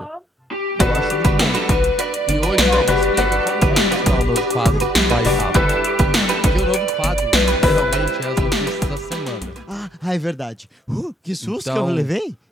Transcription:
0.51 G4
0.79 G1 G3 D4 F#4 A4 B4, kick, closed hi-hat
0.95 closed hi-hat
1.10 G4, muted clean electric guitar stroke, closed hi-hat
1.24 G1 D4 F#4 B4, kick, closed hi-hat
1.39 A4, snare, closed hi-hat
1.54 D4 F#4 B4, closed hi-hat
1.69 B1 D4 F#4 B4, kick, closed hi-hat
1.84 muted clean electric guitar stroke, closed hi-hat
1.98 D4 F#4 B4 D5, closed hi-hat
2.13 muted clean electric guitar stroke, closed hi-hat
2.28 G1 D5, muted clean electric guitar stroke, closed hi-hat
2.43 D4 F#4 B4, closed hi-hat
2.57 B1 B4, muted clean electric guitar stroke, snare, closed hi-hat
2.72 D4 F#4 B4, closed hi-hat
2.87 F#1 G3 D4 F#4 G4 B4, closed hi-hat
3.02 muted clean electric guitar stroke, closed hi-hat
3.17 G1 G3 D4 F#4 A4 B4 F#5, closed hi-hat
3.32 closed hi-hat
3.47 G4, muted clean electric guitar stroke, closed hi-hat
3.61 G1 D4 F#4 B4, kick, closed hi-hat
3.76 muted clean electric guitar stroke, snare, closed hi-hat
3.91 D4 F#4 B4, closed hi-hat
4.06 B1 D4 F#4 B4, kick, closed hi-hat
4.21 muted clean electric guitar stroke, closed hi-hat
4.36 D4 F#4 B4, closed hi-hat
4.50 muted clean electric guitar stroke, closed hi-hat
4.66 G1, muted clean electric guitar stroke, kick, closed hi-hat
4.80 D4 F#4 B4, closed hi-hat
4.95 B1, muted clean electric guitar stroke, snare, closed hi-hat
5.10 D4 F#4 B4, closed hi-hat
5.25 F#1 G3 D4 F#4 G4 B4 D5, open hi-hat
5.40 muted clean electric guitar stroke, closed hi-hat
5.54 G1 G3 D4 E4 G4 A4 B4, kick, closed hi-hat
5.69 closed hi-hat
5.84 G4, muted clean electric guitar stroke, closed hi-hat
5.99 G1 D4 G4 B4, kick, closed hi-hat
6.14 A4, muted clean electric guitar stroke, snare, closed hi-hat
6.29 D4 G4 B4, closed hi-hat
6.44 B1 D4 G4 B4, kick, closed hi-hat
6.59 muted clean electric guitar stroke, closed hi-hat
6.74 D5, muted clean electric guitar stroke, closed hi-hat
6.88 muted clean electric guitar stroke, closed hi-hat
7.03 G1 D5, closed hi-hat
7.18 muted clean electric guitar stroke, closed hi-hat
7.33 B1 B4, muted clean electric guitar stroke, snare, closed hi-hat
7.48 D4 G4 B4, closed hi-hat
7.63 G1 G3 C4 E4 G4 B4, kick, open hi-hat
7.78 muted clean electric guitar stroke, closed hi-hat
7.92 E4 G4 B4 C5, closed hi-hat
8.08 closed hi-hat
8.22 G4, muted clean electric guitar stroke, closed hi-hat
8.37 G1 E4 G4 B4, kick, closed hi-hat
8.52 muted clean electric guitar stroke, snare, closed hi-hat
8.67 E4 G4 B4, closed hi-hat
8.81 G1 E4 G4 B4, kick, closed hi-hat
8.97 muted clean electric guitar stroke, closed hi-hat
9.11 E4 G4 B4, snare, closed hi-hat
9.26 muted clean electric guitar stroke, snare, closed hi-hat
9.41 B1, muted clean electric guitar stroke, closed hi-hat, high tom
9.56 E4 G4 B4, closed hi-hat, high tom
9.71 G1, muted clean electric guitar stroke, closed hi-hat, mid tom
9.85 E4 G4 B4, closed hi-hat, mid tom
10.01 F#1 G3 C4 E4 G4 B4 D5, floor tom, open hi-hat
10.16 muted clean electric guitar stroke, closed hi-hat, floor tom

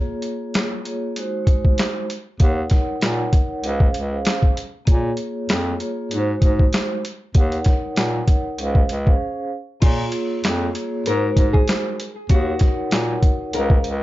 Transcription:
Already playing: A#3 F4 G#4 C#5
0.22 closed hi-hat
0.54 snare, clap, closed hi-hat
0.85 A#3 F4 G#4 C#5, closed hi-hat
1.16 G#3 D#4 F#4 C5, closed hi-hat
1.45 G#3 D#4 F#4 C5, kick, closed hi-hat
1.65 kick
1.78 snare, clap, closed hi-hat
2.10 closed hi-hat
2.39 D#2 D#4 A#4 C#5 F#5, kick, closed hi-hat
2.69 D#4 A#4 C#5 F#5, kick, snare, closed hi-hat
3.00 A#2 D#4 A#4 C#5, snare, clap, closed hi-hat
3.33 kick, closed hi-hat
3.63 C#2 C#4 G#4 C5 F5, closed hi-hat
3.80 kick
3.94 C#2, closed hi-hat
4.10 C#4 G#4 C5 F5
4.25 snare, clap, closed hi-hat
4.43 kick
4.57 closed hi-hat
4.86 A#2 A#3 F4 G#4 C#5, kick, closed hi-hat
5.17 closed hi-hat
5.49 F2, snare, clap, closed hi-hat
5.80 A#3 F4 G#4 C#5, closed hi-hat
6.11 G#2 G#3 D#4 F#4 C5, closed hi-hat
6.40 G#2 G#3 D#4 F#4 C5, kick, closed hi-hat
6.59 kick
6.73 snare, clap, closed hi-hat
7.05 closed hi-hat
7.34 D#2 D#4 A#4 C#5 F#5, kick, closed hi-hat
7.52 closed hi-hat
7.64 D#4 A#4 C#5 F#5, kick, snare, closed hi-hat
7.95 A#2 D#4 A#4 C#5 F#5, snare, clap, closed hi-hat
8.28 kick, closed hi-hat
8.58 C#2 C#4 G#4 C5 F5, closed hi-hat
8.75 kick
8.89 C#2, closed hi-hat
9.05 C#4 G#4 C5 F5, kick
9.80 A#2 A#3 F4 G#4 C#5, kick, closed hi-hat, crash
10.12 closed hi-hat
10.44 F2, snare, clap, closed hi-hat
10.74 A#3 F4 G#4 C#5, closed hi-hat
11.06 G#2 G#3 D#4 F#4 A#4 C5, closed hi-hat
11.34 G#2 G#3 D#4 F#4 C5, kick, closed hi-hat
11.53 G#4, kick
11.68 snare, clap, closed hi-hat
12.00 closed hi-hat
12.29 D#2 D#4 F#4 A#4 C#5 F#5, kick, closed hi-hat
12.59 D#4 A#4 C#5 F#5, kick, snare, closed hi-hat
12.90 A#2 D#4 A#4 C#5, snare, clap, closed hi-hat
13.23 kick, closed hi-hat
13.53 C#2 C#4 G#4 A#4 C5 F5, closed hi-hat
13.70 kick
13.84 C#2, closed hi-hat

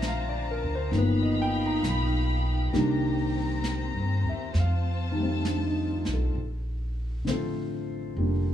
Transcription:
Already playing: A#1 D3 F3 A3 C4 D4 C5 E5 G5 A5 A#5
0.02 snare, hi-hat pedal
0.07 F5
0.29 D5
0.51 A#4
0.64 D2
0.75 C5
0.90 G1 D#3 F3 A#3 D#4 G4 F5 B5, brush sweep, snare
0.96 B3 B4
1.23 D#5
1.42 G5
1.66 A#5
1.82 B1, snare, hi-hat pedal
1.89 B5
2.71 C2 D#3 G3 A#3 C4 D4 C5 A#5, brush sweep, snare
3.64 snare, hi-hat pedal
3.92 G2
4.24 D#2
4.29 E5
4.50 F2 F4 A5, brush sweep, snare
4.59 F5
5.12 D#3
5.16 G3
5.20 A3 C4
5.44 D4, snare, hi-hat pedal
5.67 D#4
5.91 F4
6.05 B1, snare
6.13 A4
6.35 A#1, brush sweep
7.25 A1 D3 F3 A3 C5, snare, hi-hat pedal
7.29 C4 F4 A4
8.17 F1 G3 A#3 D4, brush sweep

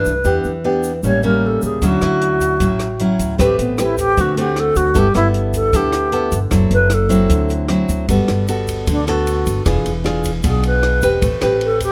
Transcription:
Already playing: G2 E3 A3 D4 B4
0.05 C2, shaker
0.24 E2 E3 B3 D4 G4, shaker
0.44 E2, shaker
0.64 B3 D4 G4
0.83 shaker
1.03 A1 A2 G3 A#3 C#4 C#5, shaker
1.22 G3 A#3 C#4 A#4, shaker
1.46 A4
1.62 C#2 G#4, shaker
1.82 D2 D3 F#3 C#4 E4, kick, closed hi-hat, shaker
1.86 F#4
2.01 D2 F#3 C#4 E4, cross-stick, closed hi-hat, shaker
2.21 closed hi-hat
2.41 kick, closed hi-hat, shaker
2.60 A1 A2 F#3 C#4 E4, kick, closed hi-hat, shaker
2.79 cross-stick, closed hi-hat, shaker
2.99 F#3 C#4 E4, closed hi-hat
3.19 D2, kick, closed hi-hat, shaker
3.38 A1 A3 C4 G4 B4, kick, cross-stick, closed hi-hat, shaker
3.43 G4
3.59 A1 B3, closed hi-hat, shaker
3.78 C4 G4 B4, cross-stick, closed hi-hat, shaker
3.83 E4
3.98 G4, kick, closed hi-hat, shaker
4.17 D2 D3 A3 C4 F#4, kick, closed hi-hat, shaker
4.37 A3 C4 F#4 G4, closed hi-hat, shaker
4.56 A4, cross-stick, closed hi-hat
4.76 D2 F#4, kick, closed hi-hat, shaker
4.94 G1 G3 B3 E4 A4, kick, closed hi-hat, shaker
4.98 G4
5.14 G1 B3 E4 A4, cross-stick, closed hi-hat, shaker
5.34 closed hi-hat
5.54 A4, kick, closed hi-hat, shaker
5.73 D2 D3 B3 E4 G4 A4, kick, closed hi-hat, shaker
5.92 cross-stick, closed hi-hat, shaker
6.12 B3 E4 A4, closed hi-hat
6.32 G1, kick, closed hi-hat, shaker
6.51 F#1 F#3 C4 E4 A4, kick, cross-stick, closed hi-hat, shaker
6.70 F#1 B4, closed hi-hat, shaker
6.90 cross-stick, closed hi-hat, shaker
6.94 A4
7.09 F#3 C4 E4, kick, closed hi-hat, shaker
7.29 D2 D3, kick, closed hi-hat, shaker
7.49 closed hi-hat, shaker
7.68 F#3 C4 E4, cross-stick, closed hi-hat
7.89 D2, kick, closed hi-hat, shaker
8.08 G1 G3 B3 F#4 A4, kick, ride, shaker
8.28 G1, cross-stick, ride, shaker
8.48 B3 F#4 A4, ride, shaker
8.68 kick, ride, shaker
8.87 D2 D3 D4, kick, ride, shaker
9.07 B3 F#4 A4, cross-stick, ride, shaker
9.27 ride, shaker
9.46 G1, kick, ride, shaker
9.65 E1 E3 D4 F4 G#4, kick, cross-stick, ride, shaker
9.85 E1, ride, shaker
10.04 D4 F4 G#4, cross-stick, ride
10.24 kick, ride, shaker
10.43 B1 B2 D4 F4 G#4, kick, ride, shaker
10.48 G#4
10.63 B4, ride, shaker
10.83 cross-stick, ride
11.02 E1 C4 G4 B4, kick, ride, shaker
11.22 A1 A3, kick, ride, shaker
11.41 A1 C4 G4 B4, cross-stick, ride, shaker
11.61 ride
11.65 A4
11.80 G4, kick, ride, shaker

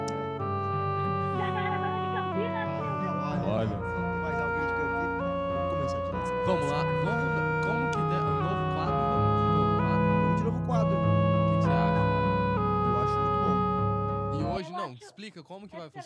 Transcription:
Already playing: F#2 C#3 C#4 E4 A4
0.08 A3
0.39 G2 G4
0.72 D3
1.04 F#3
1.35 B3 F#4
1.69 D4
2.01 B3
2.32 F#3 E4
2.66 D3
2.80 D4
3.00 F#3
3.31 A#1
3.63 F2
3.78 A#4
3.96 F3
4.26 A#3
4.57 C#4
4.89 A#3
5.19 F3 C#5
5.50 F2
5.81 F3
6.12 B1 B4
6.44 F#2
6.76 D#3
7.05 A#3 A#4
7.36 D#4
7.65 A#3
7.94 D#3 G#4
8.26 F#2
8.41 F#4
8.57 D#3
8.86 C#2 G#4
9.16 G#2
9.48 E3
9.79 G#3 B4
10.10 B3
10.41 G#3
10.71 E3 C#5
11.03 G#2
11.33 E3
11.63 C#2 B4
11.95 G#2
12.24 F#3
12.55 B3 G#4
12.86 F#3
13.16 B3
13.46 F#3
13.78 G#2
14.08 F#3
14.40 C#2

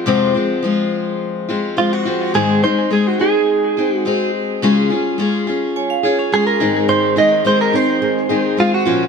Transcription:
0.06 F2 C3 F3 G#3 C4 F4
0.34 F3 G#3 C4 F4
0.63 F3 G#3 C4 F4
1.49 F3 G#3 C4 F4
1.77 F3 G#3 C4 F4
1.93 F#4
2.05 F3 G#3 C4 F4
2.34 G#2 D#3 G#3 C4 D#4 G#4
2.63 G#3 C4 D#4 G#4 C5
2.90 G#3 C4 D#4 G#4
3.07 F#4
3.19 G#3 C4 D#4 G#4
3.77 G#3 C4 D#4 G#4
3.96 F#4
4.05 G#3 C4 D#4 G#4
4.62 C#3 G#3 C#4 F4 G#4
4.90 C#4 F4 G#4
5.18 G#3 C#4 F4 G#4
5.47 C#4 F4 G#4
5.76 C#5 G#5
5.90 F5
6.03 C#4 F4 G#4 C#5
6.19 C#4 G#4
6.32 G#3 C#4 F4 G#4
6.47 A#4
6.60 G#2 D#3 G#3 C4 D#4 G#4
6.89 D#3 C5
7.16 G#3 C4 D#4 G#4 D#5
7.45 D#3 G#3 C4 D#4 G#4 C5
7.61 A#4
7.72 G#3 C4 D#4 G#4 C5
8.02 G#3
8.29 D#3 G#3 C4 D#4 G#4
8.57 G#3 C4 D#4 F4 G#4
8.74 F#4
8.85 A#2 F3 A#3 C#4 F4

